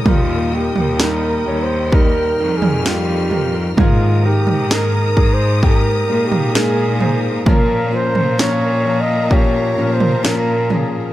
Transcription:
Already playing: string section A#4 D#6
0.05 cello section D#2, grand piano A#2 G3 D#4 A#4, nylon-string guitar D#3 G3 A#3 D#4 G4, flugelhorn F4, string section G5, kick, floor tom
0.52 grand piano G3 D#4 A#4, nylon-string guitar A#3 D#4 G4, flugelhorn G4
0.76 cello section D#2, floor tom
0.99 nylon-string guitar D#3 G3 A#3 D#4 G4, grand piano G3 D#4 A#4, flugelhorn A#4, snare
1.45 cello section D#2, grand piano G3 D#4 C#5
1.63 flugelhorn C5
1.92 nylon-string guitar G3 A#3 D#4 G4, grand piano G3 D#4 A#4, flugelhorn A#4, string section F6, kick
2.39 cello section F2, grand piano G3 D#4 A#4, nylon-string guitar A#3 D#4
2.57 flugelhorn G#4
2.62 floor tom
2.85 nylon-string guitar D#3 G3 A#3 D#4 G4, grand piano G3 D#4 F4, flugelhorn G4, snare
3.31 grand piano G3 D#4 A#4, nylon-string guitar A#3 D#4 G4, floor tom
3.77 cello section G#2, grand piano G#2 D#3 G#3 D#4 A#4, nylon-string guitar G#3 A#3 D#4 G#4, flugelhorn F4, string section A#4 A#5 D#6, kick, floor tom
4.24 grand piano G#3 D#4 A#4, nylon-string guitar A#3 D#4, flugelhorn G4
4.47 cello section G#2, floor tom
4.70 grand piano G#3 D#4 A#4, nylon-string guitar G#3 A#3 D#4 G#4, flugelhorn A#4, snare
5.16 cello section G#2, grand piano G#3 D#4 G#4, kick
5.34 flugelhorn C5
5.62 grand piano G#3 D#4 G4, nylon-string guitar G#3 A#3 D#4 G#4, flugelhorn A#4, kick
6.08 cello section A#2, grand piano G#3 D#4 A#4, nylon-string guitar A#3 D#4
6.27 flugelhorn G4
6.32 floor tom
6.54 grand piano G#3 D#4 A#4, nylon-string guitar G#3 A#3 D#4 G#4, flugelhorn G#4, snare
7.00 grand piano G#3 D#4 C5, nylon-string guitar A#3 D#4 G#4, floor tom
7.46 cello section A#2, nylon-string guitar A#2 F3 A#3 C#4 F4, grand piano A#2 F3 C#4 A#4, flugelhorn A#4, string section F5 A#5, kick, floor tom
7.92 grand piano F3 C#4 A#4, nylon-string guitar A#3 C#4 F4, flugelhorn C5
8.15 cello section A#2, floor tom
8.38 nylon-string guitar A#2 F3 A#3 C#4 F4, grand piano F3 C#4 A#4, flugelhorn C#5, snare
8.84 grand piano F3 C#4 A#4
9.01 flugelhorn D#5
9.30 nylon-string guitar F3 A#3 C#4 F4, grand piano F3 C#4 G4, flugelhorn C#5, kick
9.76 cello section A#2, grand piano F3 C#4 A#4, nylon-string guitar A#3 C#4 F4
9.94 flugelhorn C5
10.00 floor tom
10.23 nylon-string guitar A#2 F3 A#3 C#4 F4, grand piano F3 C#4 C#5, flugelhorn A#4, snare
10.69 grand piano F3 C#4 G#4, nylon-string guitar A#3 C#4 F4, floor tom

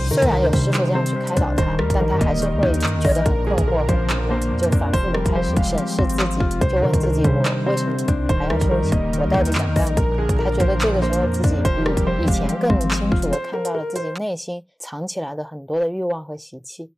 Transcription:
Already playing: 808-style bass C2, clean electric guitar C3, analog synth pad D#3 D4 C5
0.11 808-style bass D#3, clean electric guitar D#3, grand piano A#4
0.22 808-style bass C2, kick, closed hi-hat
0.32 clean electric guitar C3, grand piano A#4
0.43 808-style bass D2
0.53 808-style bass C3, clean electric guitar G3, grand piano C5, kick, closed hi-hat
0.74 clean electric guitar C3, clap, closed hi-hat
0.95 clean electric guitar C4, grand piano C5
1.06 closed hi-hat
1.16 clean electric guitar C3
1.27 closed hi-hat
1.37 808-style bass C2, clean electric guitar D4, kick, closed hi-hat
1.58 808-style bass D#1, clean electric guitar D#3, analog synth pad G3 D#4 A#4, grand piano C5, kick, closed hi-hat
1.79 808-style bass D#2, clean electric guitar G3, grand piano A#4, cross-stick
1.90 808-style bass A#1, kick, closed hi-hat
2.00 clean electric guitar D#3, grand piano A#4
2.11 808-style bass G2
2.21 808-style bass D#1, clean electric guitar A#3, grand piano D#5, kick, closed hi-hat
2.42 clean electric guitar D#3, closed hi-hat
2.53 808-style bass D#2
2.63 808-style bass D#2, clean electric guitar D#4, kick
2.74 closed hi-hat
2.80 808-style bass G2, clean electric guitar D#3, clap, closed hi-hat
2.87 closed hi-hat
2.95 808-style bass D#2
3.04 808-style bass A#1, clean electric guitar D#5, kick, open hi-hat
3.15 closed hi-hat
3.26 808-style bass A#1, clean electric guitar A#2, analog synth pad F3 D4, grand piano A#4, kick, closed hi-hat
3.46 clean electric guitar D3, grand piano G#4
3.58 808-style bass A#1, kick, closed hi-hat
3.68 clean electric guitar A#2, grand piano A#4
3.89 808-style bass A#1, clean electric guitar F3, grand piano C5, kick, closed hi-hat
4.10 clean electric guitar A#2, clap, closed hi-hat
4.30 clean electric guitar A#3, grand piano C5
4.42 closed hi-hat
4.52 808-style bass F2, clean electric guitar A#2
4.63 closed hi-hat
4.72 808-style bass F2, clean electric guitar D4, kick, closed hi-hat
4.93 808-style bass F1, clean electric guitar F3, analog synth pad C4 G4, grand piano C5, kick, closed hi-hat
5.14 clean electric guitar G3, grand piano A#4, cross-stick
5.26 808-style bass F1, kick, closed hi-hat
5.35 clean electric guitar F3, grand piano C5
5.47 808-style bass F2
5.56 808-style bass F1, clean electric guitar G#3, grand piano F5, kick, closed hi-hat
5.77 clean electric guitar F3, closed hi-hat
5.99 808-style bass G#1, clean electric guitar C4, kick
6.09 closed hi-hat
6.19 clean electric guitar F3, clap
6.40 808-style bass F1, clean electric guitar F4, kick
6.51 closed hi-hat
6.61 808-style bass C2, clean electric guitar C3, analog synth pad D#3 D4 C5, grand piano C5, kick, closed hi-hat
6.82 clean electric guitar D#3, 808-style bass D#3, grand piano A#4
6.94 808-style bass C2, kick, closed hi-hat
7.03 clean electric guitar C3, grand piano A#4
7.14 808-style bass D2
7.24 808-style bass C3, clean electric guitar G3, grand piano C5, kick, closed hi-hat
7.45 clean electric guitar C3, clap, closed hi-hat
7.66 clean electric guitar C4, grand piano C5
7.77 closed hi-hat
7.87 clean electric guitar C3
7.99 closed hi-hat
8.08 808-style bass C2, clean electric guitar D4, kick, closed hi-hat
8.29 808-style bass D#1, clean electric guitar D#3, analog synth pad G3 D#4 A#4, grand piano C5, kick, closed hi-hat
8.50 808-style bass D#2, clean electric guitar G3, grand piano A#4, cross-stick
8.61 808-style bass A#1, kick, closed hi-hat
8.71 clean electric guitar D#3, grand piano A#4
8.82 808-style bass G2
8.92 808-style bass D#1, clean electric guitar A#3, grand piano D#5, kick, closed hi-hat
9.13 clean electric guitar D#3, closed hi-hat
9.24 808-style bass D#2
9.34 808-style bass D#2, clean electric guitar D#4, kick
9.45 closed hi-hat
9.52 808-style bass G2, clean electric guitar D#3, clap, closed hi-hat
9.59 closed hi-hat
9.66 808-style bass D#2
9.76 808-style bass A#1, clean electric guitar D#5, kick, open hi-hat
9.87 closed hi-hat
9.97 808-style bass A#1, clean electric guitar A#2, analog synth pad F3 D4, grand piano A#4, kick, closed hi-hat
10.18 clean electric guitar D3, grand piano G#4
10.29 808-style bass A#1, kick, closed hi-hat
10.39 clean electric guitar A#2, grand piano A#4
10.60 808-style bass A#1, clean electric guitar F3, grand piano C5, kick, closed hi-hat
10.81 clean electric guitar A#2, clap, closed hi-hat
11.02 clean electric guitar A#3, grand piano C5
11.13 closed hi-hat
11.23 808-style bass F2, clean electric guitar A#2
11.34 closed hi-hat
11.44 808-style bass F2, clean electric guitar D4, kick, closed hi-hat
11.65 808-style bass F1, clean electric guitar F3, analog synth pad C4 G4, grand piano C5, kick, closed hi-hat
11.86 clean electric guitar G3, grand piano A#4, cross-stick
11.97 808-style bass F1, kick, closed hi-hat
12.07 clean electric guitar F3, grand piano C5
12.18 808-style bass F2
12.28 808-style bass F1, clean electric guitar G#3, grand piano F5, kick, closed hi-hat
12.49 clean electric guitar F3, closed hi-hat
12.70 808-style bass G#1, clean electric guitar C4, kick
12.81 closed hi-hat
12.91 clean electric guitar F3, clap
13.12 808-style bass F1, clean electric guitar F4, kick
13.22 closed hi-hat
13.33 grand piano C5, closed hi-hat
13.54 grand piano A#4
13.65 closed hi-hat
13.75 grand piano A#4
13.96 grand piano C5, closed hi-hat

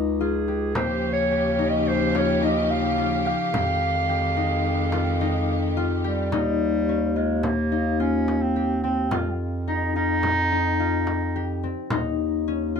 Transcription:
Already playing: bass clarinet C#2, harp D#4 F4
0.20 harp F4, clarinet G#4
0.48 harp G4, frame drum
0.75 bass clarinet D#2, string section C#3 F3 C#4 G4, harp G4, clarinet C5, frame drum
1.13 clarinet C#5
1.30 harp G4, frame drum
1.59 harp D#4, frame drum
1.69 clarinet D#5
1.86 clarinet C5, frame drum
2.14 harp F4, clarinet C#5, frame drum
2.42 harp D#4, clarinet D#5, frame drum
2.70 clarinet F5
2.98 harp F4
3.26 harp G4, clarinet F5, frame drum
3.52 bass clarinet F2, string section D#3 G#3, harp G4, frame drum
3.81 frame drum
4.09 harp G4
4.37 harp D#4, frame drum
4.92 harp F4, frame drum
5.21 harp D#4
5.77 harp F4
6.04 clarinet G3, harp G4
6.32 bass clarinet D#2, harp D#4, frame drum
6.89 harp C#4
7.16 clarinet G#3, harp F4
7.43 clarinet A#3, frame drum
7.72 harp D#4
8.00 clarinet C#4, harp F4
8.28 frame drum
8.41 clarinet C4
8.56 harp G4
8.83 clarinet C4, harp C4, frame drum
9.11 bass clarinet F2, harp F4, frame drum
9.68 harp D#4, clarinet D#4
9.95 clarinet D#4, harp F4
10.23 frame drum
10.52 harp D#4
10.80 harp F4
11.07 frame drum
11.36 harp G4
11.63 harp C4, frame drum
11.90 bass clarinet D#2, harp D#4, frame drum
12.48 harp C#4
12.76 harp F4

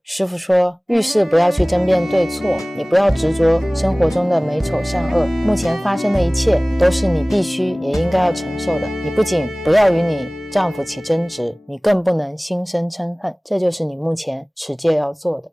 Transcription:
0.90 cello C4
1.09 cello D4
1.58 upright bass D2, steel-string acoustic guitar D3 D4, cello E4, kick, closed hi-hat
1.90 steel-string acoustic guitar A3, cello F#4
2.08 steel-string acoustic guitar D4, closed hi-hat
2.40 steel-string acoustic guitar D4, cello F#4
2.58 steel-string acoustic guitar A3, snare, closed hi-hat
2.91 steel-string acoustic guitar D4
3.08 upright bass C2, steel-string acoustic guitar C3 A3, cello E4, kick, closed hi-hat
3.40 steel-string acoustic guitar A3
3.60 cello D4, steel-string acoustic guitar G4, closed hi-hat
3.92 cello B3, steel-string acoustic guitar E4
4.10 steel-string acoustic guitar D3, cello C4, snare, closed hi-hat
4.41 steel-string acoustic guitar C3
4.60 upright bass B1, steel-string acoustic guitar B2 G4, cello D4, kick, closed hi-hat
4.93 steel-string acoustic guitar B3
5.11 steel-string acoustic guitar D4, cello E4, closed hi-hat
5.43 steel-string acoustic guitar D4
5.62 steel-string acoustic guitar B3, cello G4, snare, closed hi-hat
5.94 steel-string acoustic guitar D4, cello F#4
6.15 upright bass C2, steel-string acoustic guitar C3 C4, cello E4, kick, closed hi-hat
6.49 steel-string acoustic guitar C4
6.71 steel-string acoustic guitar C4, closed hi-hat
7.07 steel-string acoustic guitar C4
7.29 steel-string acoustic guitar C4, snare, closed hi-hat
7.68 steel-string acoustic guitar E4
7.93 upright bass D2, steel-string acoustic guitar D3, cello A4, snare, open hi-hat
8.03 steel-string acoustic guitar F#3
8.14 steel-string acoustic guitar A3
8.23 steel-string acoustic guitar D4
8.33 steel-string acoustic guitar F#4

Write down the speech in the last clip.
师傅说，遇事不要去争辩对错，你不要执着生活中的美丑善恶，目前发生的一切都是你必须也应该要承受的。你不仅不要与你丈夫起争执，你更不能心生嗔恨，这就是你目前持戒要做的。